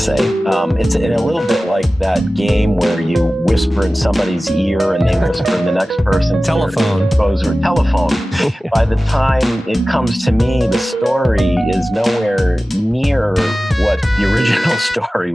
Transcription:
0.00 0.15 G1 medium
0.00 0.80 G3 medium
0.00 0.80 A3 soft
0.00 0.81 E4 medium
0.00 0.20 A4 medium
0.05 closed hi-hat medium
0.17 0.53 G4 medium
0.17 snare loud
0.17 closed hi-hat medium
0.51 0.85 B4 medium
0.51 closed hi-hat medium
0.70 0.84 C2 medium
0.70 kick medium
0.83 1.32 D#2 loud
0.83 1.31 F#3 soft
0.83 1.31 A3 soft
0.83 1.31 C#4 medium
0.83 1.15 A4 medium
0.83 kick loud
0.83 closed hi-hat medium
1.16 1.26 A#4 medium
1.16 closed hi-hat medium
1.37 1.50 B4 medium
1.37 snare soft
1.49 1.81 C#5 medium
1.49 snare loud
1.49 closed hi-hat medium
1.83 2.13 D#2 medium
1.83 kick loud
1.83 closed hi-hat medium
2.03 closed hi-hat medium
2.14 2.35 G#1 medium
2.14 3.10 F#3 soft
2.14 3.11 A3 soft
2.14 3.11 C4 medium
2.14 closed hi-hat medium
2.37 muted upright bass stroke soft
2.48 2.78 A1 medium
2.48 2.80 A4 medium
2.48 kick medium
2.48 closed hi-hat medium
2.81 3.16 G#4 medium
2.81 snare medium
2.81 closed hi-hat medium
3.15 3.49 C5 loud
3.15 kick medium
3.15 closed hi-hat medium
3.48 3.96 C#2 medium
3.48 6.08 F#3 soft
3.48 6.08 B3 soft
3.48 6.08 D#4 medium
3.48 6.08 E4 soft
3.48 4.11 G#4 medium
3.48 kick loud
3.48 closed hi-hat medium
3.70 snare soft
3.82 closed hi-hat medium
4.01 kick medium
4.14 snare loud
4.14 closed hi-hat medium
4.47 4.77 E2 medium
4.47 4.81 C#5 medium
4.47 closed hi-hat medium
4.80 5.02 D#5 medium
4.80 closed hi-hat medium
5.01 5.25 E5 medium
5.01 muted upright bass stroke soft
5.01 kick loud
5.13 5.42 D#2 medium
5.13 kick loud
5.13 closed hi-hat medium
5.23 5.46 B4 medium
5.34 closed hi-hat medium
5.45 5.68 D#5 loud
5.45 snare medium
5.45 closed hi-hat medium
5.67 5.77 C#5 medium
5.80 closed hi-hat medium
5.90 6.00 B4 medium
5.99 6.10 G#1 medium
5.99 kick medium
6.11 6.60 A#1 loud
6.11 7.06 E3 soft
6.11 7.07 G#3 soft
6.11 7.07 C#4 medium
6.11 6.35 D#5 medium
6.11 kick loud
6.11 closed hi-hat medium
6.34 6.56 C#5 medium
6.46 closed hi-hat medium
6.56 6.66 B4 medium
6.78 7.00 A#4 medium
6.78 snare loud
6.78 closed hi-hat medium
7.00 7.95 C#5 medium
7.11 7.41 C#2 loud
7.11 kick medium
7.11 closed hi-hat medium
7.43 7.62 D#2 loud
7.43 8.39 G3 medium
7.43 8.39 B3 medium
7.43 8.39 C#4 medium
7.43 closed hi-hat medium
7.64 muted upright bass stroke soft
7.76 8.06 B1 medium
7.76 kick medium
7.76 closed hi-hat medium
7.97 closed hi-hat medium
8.09 snare loud
8.09 closed hi-hat medium
8.43 closed hi-hat medium
8.75 9.24 G#1 loud
8.75 kick loud
8.75 closed hi-hat loud
8.97 snare soft
9.09 closed hi-hat medium
9.29 kick medium
9.41 snare loud
9.41 closed hi-hat medium
9.74 10.04 C#2 medium
9.74 10.69 F#3 medium
9.74 10.70 A#3 medium
9.74 10.70 B3 medium
9.74 closed hi-hat medium
10.07 closed hi-hat medium
10.27 muted upright bass stroke soft
10.27 kick loud
10.40 10.70 B1 medium
10.40 10.61 B4 medium
10.40 kick loud
10.40 closed hi-hat medium
10.61 10.74 C#5 medium
10.61 closed hi-hat soft
10.72 10.94 B4 medium
10.72 snare loud
10.72 closed hi-hat medium
10.93 11.06 A#4 medium
11.04 11.39 C#5 medium
11.04 closed hi-hat medium
11.25 11.39 F#1 medium
11.25 kick medium
11.38 11.87 G#1 loud
11.38 11.86 F#3 medium
11.38 11.87 A#3 soft
11.38 11.87 B3 medium
11.38 11.60 D#5 loud
11.38 kick loud
11.38 closed hi-hat loud
11.57 12.53 F#5 loud
11.73 closed hi-hat medium
11.94 snare soft
12.04 snare loud
12.04 closed hi-hat medium
12.38 12.68 A#1 medium
12.38 kick medium
12.38 closed hi-hat medium
12.58 closed hi-hat medium
12.71 closed hi-hat medium
12.91 muted upright bass stroke soft
13.04 13.33 G#1 loud
13.04 kick loud
13.04 closed hi-hat medium
13.36 13.72 G#2 loud
13.36 13.72 D#5 loud
13.36 snare loud
13.36 closed hi-hat medium
13.71 14.00 C#2 medium
13.71 13.96 C#5 loud
13.71 kick loud
13.71 closed hi-hat medium
13.97 14.04 C#5 medium
14.02 14.32 G#1 loud
14.02 14.95 B4 loud
14.02 kick loud
14.02 closed hi-hat medium
14.26 cross-stick soft
14.35 14.61 G#3 medium
14.35 14.62 B3 medium
14.35 14.62 D#4 medium
14.35 14.62 F#4 medium
14.35 14.63 A#4 medium
14.35 closed hi-hat medium
14.69 cross-stick loud
14.69 closed hi-hat medium
14.90 muted upright bass stroke soft

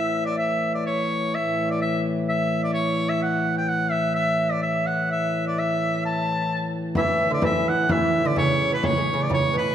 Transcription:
0.00 1.35 A2 medium
0.00 1.35 E3 medium
0.00 0.24 E5 medium
0.26 0.37 D5 medium
0.38 0.72 E5 medium
0.75 0.86 D5 medium
0.86 1.36 C#5 medium
1.35 6.95 A2 medium
1.35 6.95 E3 medium
1.35 1.69 E5 medium
1.70 1.81 D5 medium
1.82 2.03 E5 medium
2.29 2.61 E5 medium
2.64 2.73 D5 medium
2.74 3.11 C#5 medium
3.09 3.21 E5 medium
3.22 3.55 F#5 medium
3.58 3.70 G5 medium
3.69 3.93 F#5 medium
3.91 4.15 E5 medium
4.15 4.53 E5 medium
4.52 4.62 D5 medium
4.63 4.88 E5 medium
4.86 5.09 F#5 medium
5.11 5.43 E5 medium
5.47 5.60 D5 medium
5.59 6.04 E5 medium
6.06 6.70 A5 medium
6.95 9.75 A2 medium
6.95 9.75 E3 medium
6.95 7.30 E3 medium
6.95 7.29 E5 medium
6.95 frame drum medium
7.31 7.41 D3 medium
7.31 7.43 D5 medium
7.42 7.88 E3 medium
7.42 7.70 E5 medium
7.42 frame drum medium
7.66 7.93 F#5 medium
7.66 frame drum soft
7.89 8.25 E3 medium
7.89 8.28 E5 loud
7.89 frame drum medium
8.25 8.36 D3 medium
8.25 8.38 D5 medium
8.36 8.73 C#3 medium
8.36 8.70 C#5 medium
8.36 frame drum medium
8.72 8.84 B2 medium
8.72 8.87 B4 medium
8.83 8.97 C#3 medium
8.83 9.24 C#5 medium
8.83 frame drum medium
8.98 9.12 C#3 medium
9.07 frame drum soft
9.14 9.28 C#3 medium
9.22 9.32 D5 medium
9.30 9.54 C#3 medium
9.30 frame drum medium
9.34 9.54 C#5 medium
9.53 9.75 B2 medium
9.58 9.75 B4 medium

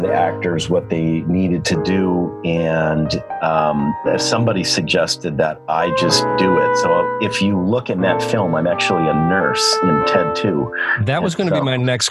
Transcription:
0.00 4.04 G#2 medium
0.00 0.23 C#5 soft
0.04 1.69 G#3 soft
0.04 4.06 C4 soft
0.09 4.04 A#4 medium
1.71 4.05 G#3 soft
1.71 4.05 A#3 soft
1.71 4.04 D#4 soft
1.71 4.06 G#4 soft
2.56 2.87 C5 soft
2.81 3.16 D5 soft
3.05 3.51 D#5 soft
3.30 3.73 G5 soft
3.54 3.86 G#5 medium
3.79 4.15 A#5 medium
4.04 6.03 C3 medium
4.04 6.03 G3 soft
4.04 6.04 D4 soft
4.04 6.04 D#4 soft
4.04 6.04 A#4 medium
5.79 6.11 C5 medium
5.98 7.99 B2 medium
5.98 8.00 A3 medium
6.04 8.01 C#4 medium
6.04 8.03 D#4 medium
6.09 8.04 G#4 medium
6.09 7.70 B4 medium
7.98 11.95 A#2 medium
7.98 11.95 A#3 medium
8.03 9.98 C4 medium
8.03 10.00 D4 medium
8.09 11.95 A4 medium
8.73 9.42 G4 medium
9.40 10.92 A4 medium
9.99 11.95 C4 soft
9.99 11.95 D4 soft
9.99 11.95 F4 soft
9.99 11.95 D5 soft

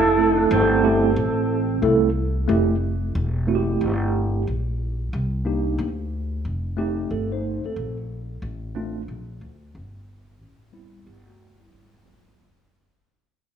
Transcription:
0.00 0.48 F1 loud
0.00 0.37 E4 medium
0.00 1.80 A4 medium
0.17 0.82 A3 medium
0.17 0.83 C4 medium
0.17 0.83 E4 medium
0.17 1.13 A4 medium
0.37 0.51 D4 medium
0.51 1.14 G1 loud
0.51 1.79 C4 medium
0.83 1.09 A3 medium
0.83 1.10 C4 medium
0.83 1.10 E4 medium
0.83 1.10 G4 loud
1.16 1.79 A1 loud
1.82 2.45 C2 medium
1.82 2.08 A3 medium
1.82 2.08 C4 medium
1.82 2.09 E4 medium
1.82 2.09 A4 medium
2.48 3.11 F1 medium
2.48 2.74 A3 medium
2.48 2.74 C4 medium
2.48 2.75 E4 medium
2.48 2.75 G4 medium
3.15 3.78 E1 loud
3.47 4.42 A3 medium
3.47 4.42 C4 medium
3.47 4.42 E4 medium
3.47 3.56 F#4 medium
3.55 4.46 G4 medium
3.81 4.43 G1 medium
4.47 5.10 A#1 medium
5.13 5.75 C2 medium
5.45 5.87 A#3 medium
5.45 5.87 D4 medium
5.45 5.87 D#4 medium
5.45 5.87 G4 medium
5.78 6.41 D2 loud
6.45 7.07 F1 medium
6.77 7.71 A3 medium
6.77 7.10 C4 medium
6.77 7.11 D#4 medium
6.77 7.11 G4 medium
7.11 7.62 G1 medium
7.11 7.31 C4 soft
7.11 7.31 A4 medium
7.32 7.64 D#4 soft
7.32 7.63 C5 medium
7.64 7.96 C4 medium
7.64 7.96 A4 medium
7.64 muted upright bass stroke soft
7.76 8.39 A#1 medium
8.42 9.05 A1 medium
8.75 9.01 A3 medium
8.75 9.01 C4 medium
8.75 9.01 D4 medium
8.75 9.02 F4 medium
9.08 9.39 A#1 medium
9.41 9.76 D2 medium
9.75 10.41 G1 medium
10.41 11.03 A1 medium
10.72 11.06 G3 medium
10.72 11.06 B3 medium
10.72 11.06 C4 medium
10.72 11.06 E4 medium
11.06 11.69 G1 medium
11.06 11.26 B3 medium
11.06 11.26 G4 medium
11.27 11.59 A3 soft
11.27 11.58 F#4 medium
11.60 11.92 G3 soft
11.60 11.92 E4 medium
11.72 12.35 G#1 medium
12.04 12.46 F#3 medium
12.04 12.46 A#3 medium
12.04 12.46 C4 medium
12.04 12.47 F4 medium
12.38 13.00 F#1 medium

